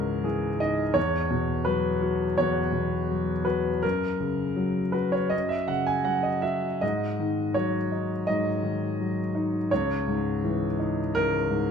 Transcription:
Already playing: C#2 G#2 E3 D#4 A#4 C#5
0.24 E3 G#4
0.60 D#4 D#5
0.94 E2 C#5
1.30 B2
1.65 F#3 B4
2.01 F#4
2.38 E2 C#5
2.72 B2
3.09 F#3
3.45 F#4 B4
3.83 F#2 A#4
4.20 C#3
4.56 F#3
4.92 F#4 B4
5.12 C#5
5.30 F#2 D#5
5.49 E5
5.68 C#3 F#5
5.87 G#5
6.05 F#3 F#5
6.23 D#5
6.42 F#4 E5
6.81 G#2 D#5
7.19 D#3
7.54 F#3 C#5
7.92 D#4
8.27 G#2 D#5
8.63 D#3
9.01 F#3
9.35 D#4
9.71 C#2 C#5
10.07 G#2
10.44 E3
10.79 D#4
11.15 C#2 A#4
11.51 G#2

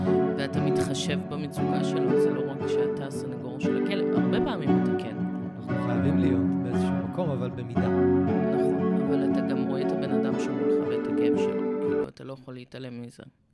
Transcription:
0.04 D3 F#3 A3 C#4 F#4
0.28 D3 F#3
0.53 D3 F#3 A3 C#4 F#4
0.80 D3 F#3
1.05 D3 F#3
1.30 D3 F#3
1.56 D3 F#3 A3 C#4 F#4
2.07 G3 B3 D4 A4
2.34 G3 B3
2.59 G3 B3 D4 A4
2.84 G3 B3
3.11 G3 B3
3.36 G3 B3
3.62 G3 B3 D4 A4
4.15 B2 F#3 B3 D4 F#4
4.40 B2 F#3
4.66 B2 F#3 B3 D4 F#4
4.91 B2 F#3
5.16 B2 F#3
5.41 B2 F#3
5.67 B2 F#3 B3 D4 F#4
5.95 F#2 C#3 F#3 B3 C#4 F#4
6.46 F#2 C#3 F#3
6.71 F#2 C#3 F#3 B3 C#4 F#4
6.96 F#2 C#3 F#3
7.22 F#2 C#3 F#3
7.48 F#2 C#3 F#3
7.75 F#2 C#3 F#3 B3 C#4 F#4
8.26 D3 F#3 A3 C#4 F#4
8.78 F#3 A3 C#4 F#4
9.04 A3 C#4 F#4
9.30 F#3 A3 C#4 F#4
9.80 F#3 A3 C#4 F#4
10.06 A3 C#4 F#4
10.31 G3 B3 D4 A4
10.82 G3 B3 D4 A4
11.08 B3 D4 A4
11.33 G3 B3 D4 A4
11.85 G3 B3 D4 A4

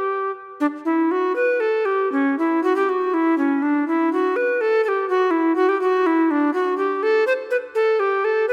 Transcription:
Already playing: G4
0.60 D4
0.85 E4
1.11 F#4
1.36 B4
1.60 A4
1.85 G4
2.12 C#4
2.39 E4
2.63 F#4
2.76 G4
2.89 F#4
3.14 E4
3.38 C#4
3.62 D4
3.88 E4
4.13 F#4
4.36 B4
4.61 A4
4.84 A4
4.88 G4
5.09 F#4
5.31 E4
5.55 F#4
5.69 G4
5.81 F#4
6.06 E4
6.31 D4
6.54 F#4
6.77 G4
7.03 A4
7.27 C5
7.51 B4
7.75 A4
8.00 G4
8.24 A4
8.48 B4

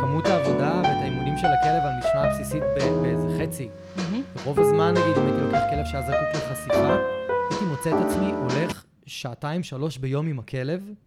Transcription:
Already playing: G1 B4
0.24 D5, snare, ride
0.44 D3 F#3 A3 B3, hi-hat pedal
0.83 G#1 G5, snare
1.03 B1, brush sweep, kick
1.44 F#5
1.62 snare, hi-hat pedal
2.01 E5, snare
2.20 C#2 D#5, brush sweep, kick
2.51 C5
2.62 C#5
2.79 E2 E3 G#3 B3 D#4, snare, hi-hat pedal
3.38 F#2, brush sweep, kick
3.97 snare, hi-hat pedal
4.37 snare
4.56 G#2 G#4, brush sweep, kick
4.95 C5, snare, ride
5.14 A#3 C4 D#4 G4, hi-hat pedal
5.53 F5, kick, snare
5.74 D#2, brush sweep, kick
6.12 D#5
6.33 snare, hi-hat pedal
6.70 G2 D5, snare
6.74 A3 C4 E4 F#4
6.89 F#2 C5, brush sweep, kick
7.29 B4
7.50 F#2, snare, hi-hat pedal
7.92 A3 D4 D#4 G4
8.10 F2, snare
8.49 snare
8.69 hi-hat pedal, high tom

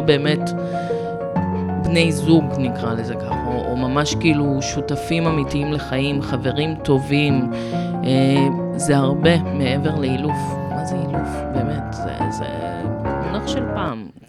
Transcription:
Already playing: A#2 A#4 C#5 F5 A#5
0.08 A#4
0.24 F3
0.40 F5
0.57 C#5
0.73 F5
0.90 A#4
1.05 F5
1.21 C#5
1.36 F#2 A5
1.52 A4
1.69 F#5
1.86 C#5
2.02 A4
2.19 C#3
2.35 F#5
2.50 C#5
2.66 F#5
2.82 A4
2.99 F#5
3.15 C#5
3.31 D2 A5
3.47 A4
3.64 F5
3.79 D5
3.96 A4
4.11 A2
4.28 F5
4.45 D5
4.61 F5
4.77 A4
4.94 F5
5.11 D5
5.27 C#2 C#6
5.44 C#5
5.62 G#5
5.78 F5
5.95 C#5
6.12 G#2
6.29 G#5
6.46 F5
6.63 G#5
6.79 C#5
6.96 G#5
7.13 F5
7.29 A#2 F5
7.51 C#5
7.72 F3 F5
7.94 G5
8.15 F5
8.36 F3 A#5
8.58 C#5
8.80 F5
9.02 F3 C#5
9.23 F#2 F#5
9.45 C#5
9.66 C#3 F#5
9.88 G#5
10.08 F#5
10.29 C#3 A5
10.50 C#5
10.71 F#5
10.91 C#3 C#5
11.14 D2 F5
11.34 D5
11.55 A2 F5
11.78 G5
11.99 F5
12.20 A2 A5
12.41 D5
12.61 F5
12.84 A2 D5
13.05 C#2 C#5
13.26 G#4
13.47 G#2 C#5
13.68 D#5

